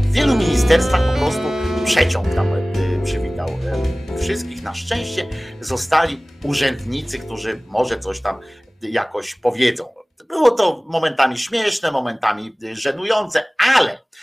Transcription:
Already playing: upright bass G1
0.03 ride
0.16 upright bass A1, bass clarinet D2, upright piano G3 D4 F4 A4, tenor saxophone A3, ride
0.40 bass clarinet D2, tenor saxophone B3, snare, ride
0.53 upright bass B1, hi-hat pedal
0.78 bass clarinet E2, tenor saxophone C4
0.89 upright bass C2, ride
1.15 bass clarinet F2, tenor saxophone D4
1.26 upright bass D2, bass clarinet D2, tenor saxophone A3, ride
1.63 upright bass E2, snare, hi-hat pedal
1.75 snare
1.88 snare
2.00 upright bass F2, snare
2.24 upright piano G3 C4 F4 A4, kick, crash
2.37 upright bass G2
2.74 upright bass G1, upright piano G#3 C#4 F#4 A#4, hi-hat pedal, ride
2.97 upright piano G3 C4 F4 A4
3.10 upright bass B1, ride
3.22 upright bass G1
3.34 upright bass F1
3.47 upright bass C2, ride
3.60 snare
3.71 upright piano F3 B3 E4 G4, snare
3.83 upright bass D2, hi-hat pedal, ride
4.08 upright piano G3 C4 F4 A4, kick, ride
4.21 upright bass E2, hi-hat pedal, ride
4.44 ride
4.57 upright bass F2, ride
4.94 upright bass G2, upright piano B2 E4 A4 C5, hi-hat pedal, ride
5.31 upright bass A2, ride
5.68 upright bass F2, ride
6.05 upright bass E2, hi-hat pedal, ride
6.29 ride
6.41 upright bass D2, upright piano G3 C4 F4 A4, ride
6.78 upright bass G1, ride
7.02 snare
7.15 upright bass A1, upright piano G3 C4 F4 A4, hi-hat pedal, ride
7.52 upright bass B1, ride
7.76 upright piano F3 B3 E4 G4
7.89 upright bass C2, ride
8.26 upright bass D2, upright piano G3 C4 F4 A4, hi-hat pedal, ride
8.63 upright bass G2, ride
8.86 upright piano G3 C4 F4 A4
9.00 upright bass F2, ride
9.23 ride
9.36 upright bass A2, snare, hi-hat pedal, ride
9.59 kick, ride
9.73 upright bass G2, upright piano B3 E4 A4 C5, ride
9.96 muted upright bass stroke
10.10 upright bass F2, ride
10.47 upright bass E2, upright piano A3 D4 G4 B4, hi-hat pedal, ride
10.60 snare
10.72 snare
10.84 upright bass F2
10.96 snare
11.07 upright piano A3 D4 G4 B4, muted upright bass stroke, snare

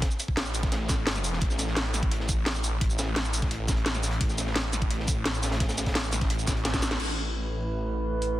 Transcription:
0.02 kick, snare, closed hi-hat
0.11 shaker
0.20 closed hi-hat, shaker
0.28 kick
0.37 detuned saw bass A1, snare, closed hi-hat
0.46 shaker
0.55 closed hi-hat, shaker
0.63 kick, snare, closed hi-hat
0.72 snare, closed hi-hat
0.89 kick, snare, closed hi-hat, shaker
1.07 snare, closed hi-hat
1.16 snare, closed hi-hat, shaker
1.24 closed hi-hat, open hi-hat, shaker
1.33 snare
1.41 detuned saw bass A1, kick, closed hi-hat
1.50 snare, shaker
1.58 snare, closed hi-hat, shaker
1.67 snare
1.76 snare, closed hi-hat
1.94 snare, closed hi-hat, shaker
2.03 kick, closed hi-hat
2.12 closed hi-hat
2.20 snare
2.28 kick, closed hi-hat, shaker
2.46 snare, closed hi-hat
2.55 closed hi-hat, shaker
2.64 open hi-hat, shaker
2.81 detuned saw bass A1, kick, closed hi-hat
2.90 shaker
2.99 snare, closed hi-hat, shaker
3.16 snare, closed hi-hat
3.25 shaker
3.33 closed hi-hat, shaker
3.42 kick, snare, closed hi-hat
3.51 closed hi-hat
3.68 kick, snare, closed hi-hat, shaker
3.77 closed hi-hat
3.86 snare, closed hi-hat
3.95 snare, closed hi-hat, shaker
4.03 snare, closed hi-hat, open hi-hat, shaker
4.11 closed hi-hat
4.21 detuned saw bass A1, kick, closed hi-hat
4.29 snare, shaker
4.38 snare, closed hi-hat, shaker
4.47 snare
4.56 snare, closed hi-hat
4.73 snare, closed hi-hat, shaker
4.82 kick, closed hi-hat
4.90 closed hi-hat
5.00 snare
5.08 kick, closed hi-hat, shaker
5.26 snare, closed hi-hat
5.34 closed hi-hat, shaker
5.43 snare, closed hi-hat, open hi-hat, shaker
5.51 snare, closed hi-hat
5.60 detuned saw bass A1, kick, snare, closed hi-hat
5.69 snare, closed hi-hat, shaker
5.78 snare, closed hi-hat, shaker
5.86 kick, snare, closed hi-hat
5.95 snare, closed hi-hat
6.04 shaker
6.11 snare, closed hi-hat, shaker
6.21 kick, snare, closed hi-hat
6.30 closed hi-hat
6.39 shaker
6.47 detuned saw bass A1, kick, snare, closed hi-hat, shaker
6.57 closed hi-hat
6.65 snare, closed hi-hat
6.74 kick, snare, closed hi-hat, shaker
6.82 snare, closed hi-hat, open hi-hat, shaker
6.91 snare, closed hi-hat
7.00 detuned saw bass A1, synth drone A3 E4 B4, crash
8.22 open hi-hat

